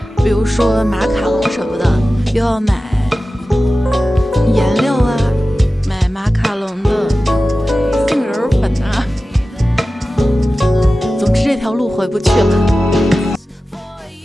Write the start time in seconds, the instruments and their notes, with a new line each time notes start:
Already playing: fm electric piano G#3 A3 E4
0.01 muted fingered electric bass stroke
0.17 fingered electric bass G#1, fm electric piano B3 G#4, kick, closed hi-hat
0.59 fm electric piano E4 C#5, closed hi-hat
1.01 fm electric piano D4 B4, closed hi-hat
1.24 fm electric piano C#4 A4
1.42 cross-stick, closed hi-hat
1.84 fingered electric bass G#1, fm electric piano F#3 A#3 B3, kick, closed hi-hat
2.26 closed hi-hat
2.67 kick, closed hi-hat
2.92 fingered electric bass G#1
3.11 cross-stick, closed hi-hat
3.34 muted fingered electric bass stroke
3.50 fingered electric bass B1, fm electric piano B3 G#4, kick, closed hi-hat
3.86 fm electric piano C5
3.92 fm electric piano F#4 C#5, closed hi-hat
4.17 kick
4.33 fingered electric bass A1, fm electric piano D4 B4, closed hi-hat
4.57 fm electric piano C#4 A4, cross-stick
4.76 fm electric piano D3 A3 C#4, cross-stick, closed hi-hat
5.00 kick
5.18 fingered electric bass G1, closed hi-hat
5.59 fingered electric bass F#1, kick, closed hi-hat, maracas
5.83 maracas
6.01 kick, closed hi-hat, maracas
6.26 fingered electric bass A1, maracas
6.44 finger snap, cross-stick, closed hi-hat, maracas
6.68 maracas
6.85 fm electric piano E3 F#3 A3 B3 G#4, muted fingered electric bass stroke, kick, cross-stick, closed hi-hat
7.09 fingered electric bass G#1, maracas
7.26 fm electric piano E4 C#5, closed hi-hat, maracas
7.49 maracas
7.67 fm electric piano D4 B4, closed hi-hat, maracas
7.93 fm electric piano C#4 A4, cross-stick, maracas
8.08 finger snap, cross-stick, closed hi-hat, maracas
8.34 maracas
8.51 fingered electric bass G#1, fm electric piano F#3 A#3 B3, kick, closed hi-hat
8.75 maracas
8.93 closed hi-hat, maracas
9.17 maracas
9.34 kick, closed hi-hat, maracas
9.59 fingered electric bass A#1, maracas
9.78 finger snap, cross-stick, closed hi-hat, maracas
10.01 muted fingered electric bass stroke, maracas
10.18 fingered electric bass B1, fm electric piano D3 A3 B3 C#4 G#4, kick, closed hi-hat, maracas
10.42 maracas
10.58 fingered electric bass A1, fm electric piano C#5, closed hi-hat, maracas
10.63 fm electric piano F#4
10.82 kick, maracas
11.01 fm electric piano A3 F#4, muted fingered electric bass stroke, closed hi-hat, maracas
11.26 fingered electric bass A1, maracas
12.26 fingered electric bass F#1, fm electric piano F#3 A3 C#4 E4 G#4, string section A3 F#5 G#5 E6, kick, closed hi-hat, maracas
12.51 maracas
12.68 trombone section C#3 A3 E4, kick, closed hi-hat, maracas
12.92 fm electric piano F#3 A3 C#4 E4 G#4, snare, maracas
13.11 finger snap, snare, closed hi-hat, maracas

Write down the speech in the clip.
比如说马卡龙什么的，又要买颜料啊，买马卡龙的杏仁粉啊。总之这条路回不去了。